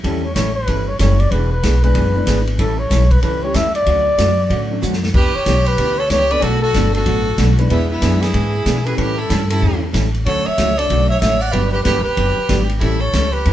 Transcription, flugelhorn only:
0.04 A4
0.24 C#5
0.35 C#5
0.56 B4
0.88 C#5
1.00 C#5
1.20 D5
1.31 B4
1.52 B4
1.84 B4
2.59 A4
2.79 C#5
3.11 B4
3.23 B4
3.43 C#5
3.56 E5
3.75 D5
5.14 B4
5.35 C#5
5.67 B4
5.99 C#5
6.11 C#5
6.31 D5
6.40 G#4 A4
6.62 A4
6.95 A4
7.70 E4
7.90 E4
8.22 G#4
8.86 B4
8.97 B4
9.18 A4
9.50 A4
10.26 C#5
10.46 E5
10.78 D5
11.09 E5
11.21 E5
11.41 F#5
11.52 B4
11.72 B4
11.84 B4
12.04 B4
12.80 A4
13.01 C#5
13.33 B4

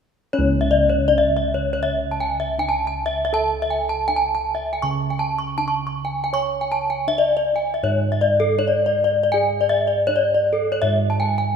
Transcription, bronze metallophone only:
0.33 C#5
0.61 E5
0.71 D5
0.90 C#5
1.08 D5
1.18 E5
1.37 E5
1.54 C#5
1.73 C#5
1.83 E5
2.11 A5
2.20 G#5
2.40 E5
2.59 G#5
2.69 A5
2.87 A5
3.06 E5
3.25 E5
3.34 A5
3.62 E5
3.71 G#5
3.89 A5
4.08 G#5
4.16 A5
4.35 A5
4.55 E5
4.73 G#5
4.82 C#6
5.10 G#5
5.19 A5
5.39 C#6
5.58 A5
5.68 C#6
5.87 C#6
6.05 G#5
6.24 G#5
6.34 C#6
6.61 G#5
6.72 A5
6.90 G#5
7.08 E5
7.18 D5
7.37 D5
7.56 G#5
7.74 E5
7.84 C#5
8.12 E5
8.21 D5
8.40 A4
8.59 C#5
8.68 D5
8.86 D5
9.04 D5
9.23 D5
9.32 G#5
9.61 D5
9.69 E5
9.87 D5
10.07 C#5
10.16 D5
10.35 D5
10.53 A4
10.72 C#5
10.82 E5
11.10 A5
11.20 G#5
11.38 G#5

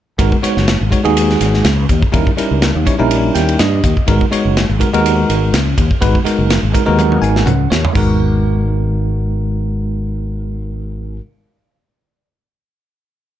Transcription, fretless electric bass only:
0.19 G#1
0.43 muted fretless electric bass stroke
0.57 F#1
0.81 G#1
1.05 D#2
1.40 G#1
1.64 C#2
1.89 D#2
2.13 D#2
2.38 muted fretless electric bass stroke
2.51 C#2
2.75 D#2
2.99 A#1
3.35 D#2
3.60 G2
3.84 D#2
4.08 G#1
4.32 muted fretless electric bass stroke
4.45 F#1
4.69 G#1
4.93 D#2
5.29 G#1
5.53 C#2
5.78 D#2
6.02 G#1
6.25 muted fretless electric bass stroke
6.38 F#1
6.63 G#1
6.88 D#2
7.22 G#1
7.45 C#2
7.71 D#2
7.95 G#1

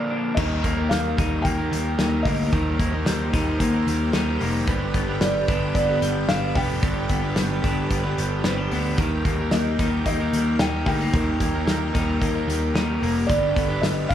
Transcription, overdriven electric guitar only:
Already playing: A#2 D3 F3 A#3 D4 A#4
0.37 D#3 G3 A#3 D#4 A#4
0.77 A#3 D#4 A#4
1.17 G3 A#3 D#4 A#4
1.58 A#3 D#4 A#4
1.99 G3 A#3 D#4 A#4
2.26 G3 A#3 D#4 A#4
2.53 D#3 G3 A#3 D#4 A#4
2.92 A#3 D#4 A#4
3.33 G3 A#3 D#4 A#4
3.72 A#3 D#4 A#4
4.12 G3 A#3 D#4 A#4
4.40 G3 A#3 D#4 A#4
4.66 G2 D3 G3 B3 D4 B4
5.07 G3 B3 D4 B4
5.48 G3 B3 D4 B4
5.88 G3 B3 D4 B4
6.29 G3 B3 D4 B4
6.55 G3 B3 D4 B4
6.81 G2 D3 G3 B3 D4 B4
7.22 G3 B3 D4 B4
7.62 G3 B3 D4 B4
8.03 G3 B3 D4 B4
8.44 G3 B3 D4 B4
8.71 G3 B3 D4 B4
8.98 D#3 G3 A#3 D#4 A#4
9.39 A#3 D#4 A#4
9.79 G3 A#3 D#4 A#4
10.20 A#3 D#4 A#4
10.60 G3 A#3 D#4 A#4
10.87 G3 A#3 D#4 A#4
11.13 D#3 G3 A#3 D#4 A#4
11.54 A#3 D#4 A#4
11.94 G3 A#3 D#4 A#4
12.35 A#3 D#4 A#4
12.74 G3 A#3 D#4 A#4
13.00 G3 A#3 D#4 A#4
13.28 G2 D3 G3 B3 D4 B4
13.69 G3 B3 D4 B4
14.09 G3 B3 D4

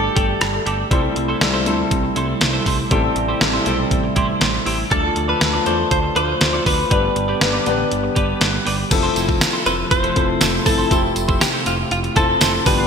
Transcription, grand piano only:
Already playing: G3 A3 D4 A4
0.91 G3 C4 E4 A4
1.41 G3 C4 E4 A4
1.66 G3 C4 E4 A4
2.91 G3 C4 E4 A4
3.41 G3 C4 E4 A4
3.66 G3 C4 E4 A4
4.91 F3 A3 D4 A4
5.41 F3 A3 D4 A4
5.66 F3 A3 D4 A4
6.91 G3 B3 D4 B4
7.41 G3 B3 D4 B4
7.66 G3 B3 D4 B4
8.91 F3 C4 E4 A4
10.16 F3 C4 E4 A4
10.66 F3 C4 E4 A4
10.91 F3 C4 E4 G4
12.16 F3 C4 E4 A4
12.66 F3 B3 D4 G4

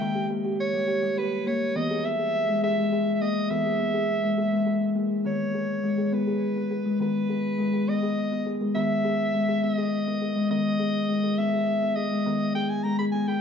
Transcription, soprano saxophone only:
0.00 G5
0.60 C#5
1.18 B4
1.47 C#5
1.76 D#5
2.05 E5
2.64 E5
3.14 E5
3.21 D#5
3.51 E5
5.27 C#5
6.14 B4
7.02 B4
7.89 D#5
8.75 E5
9.64 E5
9.75 D#5
10.51 D#5
11.38 E5
11.96 D#5
12.55 G5
12.70 G#5
12.83 A#5
12.99 B5
13.12 G#5
13.28 G5

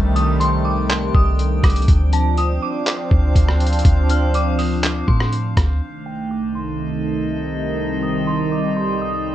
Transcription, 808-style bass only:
Already playing: C2
1.15 C2
1.64 C2
1.88 D2
3.11 D2
3.36 D2
3.85 D2
5.08 A2
5.57 D2

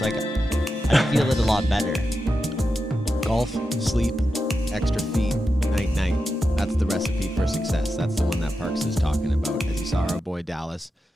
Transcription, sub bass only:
0.35 A1
0.52 D2
0.84 C2
1.31 C2
1.63 C2
2.27 A#1
3.07 C2
3.87 C2
4.18 C2
4.82 A#1
5.46 C2
6.42 D2
6.74 D2
7.37 C2
8.18 D2
8.97 D2
9.28 D2
9.92 C2

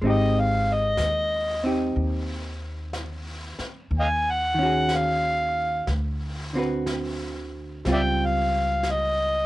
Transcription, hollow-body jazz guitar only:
0.02 G#3 C4 D#4
0.07 G4
1.64 C4 D#4 G4
4.54 D#3
4.59 C#4 F#4
4.65 G#4
6.53 D3 C4 F#4
6.58 B4
7.86 G3 C4 F4

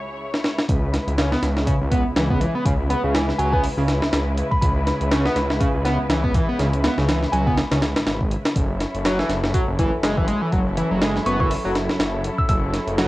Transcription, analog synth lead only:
1.17 C#3
1.32 B3
1.67 C#3
1.91 B3
2.16 E3
2.30 B3
2.41 E3
2.55 B3
2.65 C#3
2.90 B3
3.04 C#3
3.15 E3
3.39 F#3
3.53 B3
3.78 C#3
5.11 C#3
5.25 B3
5.60 C#3
5.85 B3
6.10 E3
6.24 B3
6.35 E3
6.49 B3
6.59 C#3
6.84 B3
6.98 C#3
7.08 E3
7.33 F#3
7.47 B3
7.71 C#3
9.05 F#3
9.19 E3
9.54 F#3
9.79 E3
10.03 G#3
10.18 E3
10.28 G#3
10.42 E3
10.53 F#3
10.77 E3
10.91 F#3
11.02 G#3
11.26 B3
11.40 E3
11.65 F#3
12.98 F#3

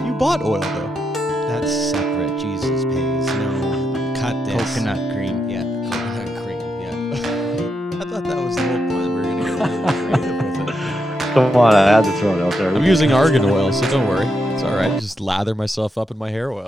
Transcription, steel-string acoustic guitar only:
Already playing: D3 E4
0.31 E4
0.63 D4
0.96 G4
1.15 A4
1.29 E4
1.62 D4
1.96 E4
2.28 D4
2.62 C3
2.96 E4
3.29 D4
3.62 G4
3.95 E4
4.28 D4
4.62 E4
4.95 D4
5.27 A#2
5.61 D4
5.94 A#3
6.26 A#4
6.60 D4
6.92 A#3
7.25 D4
7.58 F3
7.92 F3
8.25 F4
8.57 C4
8.90 A4
9.24 F4
9.57 C4
9.90 F4
10.23 C4
10.55 D3
10.89 E4
11.21 D4
11.54 G4
11.71 A4
11.87 D4
12.04 E4
12.19 D4
12.52 E4
12.86 D4
13.18 C3
13.51 E4
13.84 D4
14.17 G4
14.50 E4
14.83 D4

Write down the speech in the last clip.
you bought oil though. That's separate. Jesus pays. No, cut this. Coconut cream. Yeah, coconut cream. Yeah. I thought that was the whole point. We were gonna get really creative with it. Come on, I had to throw it out there. I'm using argan oil, so don't worry. It's all right. I just lather myself up in my hair oil.